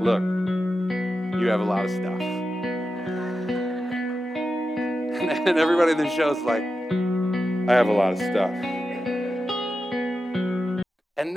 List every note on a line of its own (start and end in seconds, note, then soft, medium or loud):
0.00 0.14 A#3 medium
0.00 2.20 D#4 medium
0.05 0.46 F#3 medium
0.47 1.32 F#3 medium
0.90 1.76 B3 medium
1.33 3.05 F#3 medium
1.77 2.63 B3 medium
2.20 4.35 D#4 medium
2.63 3.48 B3 medium
3.06 3.57 F#3 soft
3.49 3.91 B3 medium
3.91 4.76 B3 medium
4.35 5.19 D#4 medium
4.77 6.47 B3 soft
5.20 6.03 D#4 medium
5.62 9.12 G#4 medium
6.04 6.99 D#4 medium
6.48 7.33 B3 soft
6.91 10.34 F#3 medium
7.34 8.19 B3 medium
7.77 8.62 C#4 medium
8.20 9.06 B3 medium
8.63 10.43 C#4 medium
9.06 9.91 B3 medium
9.49 10.43 G#4 medium
9.92 10.83 B3 medium
10.35 10.78 F#3 medium
10.78 10.83 F#3 medium